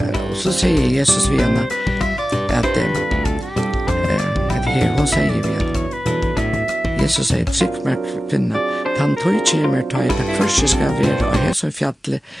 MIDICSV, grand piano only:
0, 0, Header, 1, 2, 480
1, 0, Start_track
1, 0, Tempo, 621762
1, 115, Time_signature, 4, 2, 24, 8
1, 8901, End_track
2, 0, Start_track
2, 0, Title_t, "Grand piano"
2, 0, Program_c, 0, 0
2, 0, Note_on_c, 0, 55, 69
2, 0, Note_on_c, 0, 60, 56
2, 0, Note_on_c, 0, 62, 64
2, 0, Note_on_c, 0, 65, 58
2, 0, Note_on_c, 0, 69, 71
2, 265, Note_off_c, 0, 55, 0
2, 267, Note_off_c, 0, 60, 0
2, 267, Note_off_c, 0, 62, 0
2, 268, Note_off_c, 0, 65, 0
2, 269, Note_off_c, 0, 69, 0
2, 355, Note_on_c, 0, 55, 74
2, 357, Note_on_c, 0, 60, 67
2, 359, Note_on_c, 0, 62, 67
2, 362, Note_on_c, 0, 65, 63
2, 366, Note_on_c, 0, 72, 80
2, 738, Note_off_c, 0, 55, 0
2, 738, Note_off_c, 0, 60, 0
2, 739, Note_off_c, 0, 62, 0
2, 741, Note_off_c, 0, 65, 0
2, 743, Note_off_c, 0, 72, 0
2, 832, Note_on_c, 0, 55, 59
2, 835, Note_on_c, 0, 60, 60
2, 836, Note_on_c, 0, 62, 57
2, 839, Note_on_c, 0, 65, 54
2, 843, Note_on_c, 0, 67, 64
2, 1584, Note_off_c, 0, 55, 0
2, 1585, Note_off_c, 0, 60, 0
2, 1586, Note_off_c, 0, 62, 0
2, 1587, Note_off_c, 0, 65, 0
2, 1589, Note_off_c, 0, 67, 0
2, 2034, Note_on_c, 0, 55, 62
2, 2036, Note_on_c, 0, 60, 58
2, 2037, Note_on_c, 0, 62, 54
2, 2041, Note_on_c, 0, 65, 55
2, 2041, Note_on_c, 0, 71, 71
2, 2226, Note_off_c, 0, 55, 0
2, 2227, Note_off_c, 0, 60, 0
2, 2227, Note_off_c, 0, 62, 0
2, 2229, Note_off_c, 0, 65, 0
2, 2229, Note_off_c, 0, 71, 0
2, 2280, Note_on_c, 0, 55, 63
2, 2283, Note_on_c, 0, 60, 65
2, 2283, Note_on_c, 0, 62, 62
2, 2286, Note_on_c, 0, 65, 68
2, 2288, Note_on_c, 0, 69, 78
2, 2660, Note_off_c, 0, 55, 0
2, 2661, Note_off_c, 0, 60, 0
2, 2661, Note_off_c, 0, 62, 0
2, 2663, Note_off_c, 0, 65, 0
2, 2664, Note_off_c, 0, 69, 0
2, 2754, Note_on_c, 0, 55, 66
2, 2756, Note_on_c, 0, 60, 64
2, 2759, Note_on_c, 0, 62, 64
2, 2761, Note_on_c, 0, 65, 57
2, 2764, Note_on_c, 0, 69, 79
2, 3223, Note_off_c, 0, 55, 0
2, 3224, Note_off_c, 0, 60, 0
2, 3226, Note_off_c, 0, 62, 0
2, 3227, Note_off_c, 0, 65, 0
2, 3228, Note_off_c, 0, 69, 0
2, 3358, Note_on_c, 0, 55, 64
2, 3362, Note_on_c, 0, 60, 61
2, 3364, Note_on_c, 0, 65, 56
2, 3366, Note_on_c, 0, 62, 62
2, 3371, Note_on_c, 0, 67, 72
2, 3544, Note_off_c, 0, 55, 0
2, 3546, Note_off_c, 0, 60, 0
2, 3547, Note_off_c, 0, 65, 0
2, 3548, Note_off_c, 0, 62, 0
2, 3550, Note_off_c, 0, 67, 0
2, 3596, Note_on_c, 0, 55, 74
2, 3600, Note_on_c, 0, 60, 68
2, 3600, Note_on_c, 0, 62, 63
2, 3605, Note_on_c, 0, 65, 69
2, 3605, Note_on_c, 0, 69, 77
2, 3704, Note_off_c, 0, 62, 0
2, 3708, Note_off_c, 0, 69, 0
2, 3709, Note_on_c, 0, 54, 75
2, 3711, Note_off_c, 0, 55, 0
2, 3713, Note_off_c, 0, 60, 0
2, 3714, Note_on_c, 0, 59, 59
2, 3715, Note_off_c, 0, 65, 0
2, 3716, Note_on_c, 0, 62, 66
2, 3719, Note_on_c, 0, 64, 64
2, 3720, Note_on_c, 0, 69, 71
2, 4104, Note_off_c, 0, 54, 0
2, 4106, Note_off_c, 0, 59, 0
2, 4107, Note_off_c, 0, 62, 0
2, 4109, Note_off_c, 0, 64, 0
2, 4109, Note_off_c, 0, 69, 0
2, 4187, Note_on_c, 0, 54, 62
2, 4192, Note_on_c, 0, 59, 63
2, 4193, Note_on_c, 0, 62, 58
2, 4195, Note_on_c, 0, 64, 63
2, 4196, Note_on_c, 0, 71, 63
2, 4574, Note_off_c, 0, 54, 0
2, 4576, Note_off_c, 0, 59, 0
2, 4577, Note_off_c, 0, 62, 0
2, 4577, Note_off_c, 0, 64, 0
2, 4578, Note_off_c, 0, 71, 0
2, 4671, Note_on_c, 0, 54, 65
2, 4675, Note_on_c, 0, 59, 57
2, 4675, Note_on_c, 0, 62, 55
2, 4680, Note_on_c, 0, 64, 56
2, 4684, Note_on_c, 0, 69, 66
2, 5423, Note_off_c, 0, 54, 0
2, 5425, Note_off_c, 0, 59, 0
2, 5426, Note_off_c, 0, 62, 0
2, 5428, Note_off_c, 0, 64, 0
2, 5430, Note_off_c, 0, 69, 0
2, 5866, Note_on_c, 0, 54, 79
2, 5867, Note_on_c, 0, 60, 74
2, 5870, Note_on_c, 0, 65, 74
2, 5871, Note_on_c, 0, 62, 75
2, 5875, Note_on_c, 0, 70, 85
2, 6062, Note_off_c, 0, 54, 0
2, 6063, Note_off_c, 0, 60, 0
2, 6064, Note_off_c, 0, 65, 0
2, 6065, Note_off_c, 0, 62, 0
2, 6066, Note_off_c, 0, 70, 0
2, 6105, Note_on_c, 0, 54, 89
2, 6106, Note_on_c, 0, 60, 75
2, 6109, Note_on_c, 0, 62, 73
2, 6112, Note_on_c, 0, 65, 73
2, 6112, Note_on_c, 0, 70, 95
2, 6493, Note_off_c, 0, 54, 0
2, 6493, Note_off_c, 0, 60, 0
2, 6495, Note_off_c, 0, 62, 0
2, 6496, Note_off_c, 0, 65, 0
2, 6496, Note_off_c, 0, 70, 0
2, 6588, Note_on_c, 0, 54, 69
2, 6593, Note_on_c, 0, 60, 66
2, 6594, Note_on_c, 0, 62, 63
2, 6595, Note_on_c, 0, 65, 63
2, 6597, Note_on_c, 0, 68, 79
2, 7060, Note_off_c, 0, 54, 0
2, 7063, Note_off_c, 0, 60, 0
2, 7063, Note_off_c, 0, 62, 0
2, 7064, Note_off_c, 0, 65, 0
2, 7065, Note_off_c, 0, 68, 0
2, 7205, Note_on_c, 0, 54, 62
2, 7207, Note_on_c, 0, 60, 64
2, 7209, Note_on_c, 0, 62, 62
2, 7211, Note_on_c, 0, 65, 59
2, 7214, Note_on_c, 0, 68, 77
2, 7388, Note_off_c, 0, 54, 0
2, 7389, Note_off_c, 0, 60, 0
2, 7390, Note_off_c, 0, 62, 0
2, 7391, Note_off_c, 0, 65, 0
2, 7393, Note_off_c, 0, 68, 0
2, 7441, Note_on_c, 0, 54, 70
2, 7443, Note_on_c, 0, 60, 66
2, 7446, Note_on_c, 0, 62, 61
2, 7448, Note_on_c, 0, 65, 67
2, 7450, Note_on_c, 0, 72, 71
2, 7626, Note_off_c, 0, 54, 0
2, 7627, Note_off_c, 0, 60, 0
2, 7629, Note_off_c, 0, 62, 0
2, 7629, Note_off_c, 0, 65, 0
2, 7631, Note_off_c, 0, 72, 0
2, 7681, Note_on_c, 0, 60, 64
2, 7682, Note_on_c, 0, 62, 65
2, 7683, Note_on_c, 0, 54, 79
2, 7687, Note_on_c, 0, 65, 72
2, 7689, Note_on_c, 0, 68, 72
2, 7769, Note_off_c, 0, 60, 0
2, 7770, Note_off_c, 0, 54, 0
2, 7770, Note_off_c, 0, 62, 0
2, 7772, Note_off_c, 0, 65, 0
2, 7773, Note_off_c, 0, 68, 0
2, 7792, Note_on_c, 0, 55, 65
2, 7795, Note_on_c, 0, 60, 63
2, 7797, Note_on_c, 0, 62, 59
2, 7800, Note_on_c, 0, 65, 59
2, 7802, Note_on_c, 0, 69, 74
2, 8177, Note_off_c, 0, 55, 0
2, 8178, Note_off_c, 0, 60, 0
2, 8179, Note_off_c, 0, 62, 0
2, 8180, Note_off_c, 0, 65, 0
2, 8181, Note_off_c, 0, 69, 0
2, 8277, Note_on_c, 0, 55, 68
2, 8279, Note_on_c, 0, 62, 66
2, 8282, Note_on_c, 0, 60, 65
2, 8283, Note_on_c, 0, 65, 59
2, 8287, Note_on_c, 0, 67, 75
2, 8468, Note_off_c, 0, 55, 0
2, 8468, Note_off_c, 0, 62, 0
2, 8470, Note_off_c, 0, 60, 0
2, 8471, Note_off_c, 0, 65, 0
2, 8473, Note_off_c, 0, 67, 0
2, 8521, Note_on_c, 0, 55, 74
2, 8525, Note_on_c, 0, 60, 64
2, 8526, Note_on_c, 0, 62, 67
2, 8526, Note_on_c, 0, 65, 68
2, 8532, Note_on_c, 0, 67, 81
2, 8710, Note_off_c, 0, 55, 0
2, 8711, Note_off_c, 0, 60, 0
2, 8712, Note_off_c, 0, 62, 0
2, 8712, Note_off_c, 0, 65, 0
2, 8715, Note_off_c, 0, 67, 0
2, 8756, Note_on_c, 0, 55, 73
2, 8759, Note_on_c, 0, 60, 66
2, 8759, Note_on_c, 0, 62, 65
2, 8762, Note_on_c, 0, 65, 65
2, 8764, Note_on_c, 0, 67, 79
2, 8901, Note_off_c, 0, 55, 0
2, 8901, Note_off_c, 0, 60, 0
2, 8901, Note_off_c, 0, 62, 0
2, 8901, Note_off_c, 0, 65, 0
2, 8901, Note_off_c, 0, 67, 0
2, 8901, End_track
0, 0, End_of_file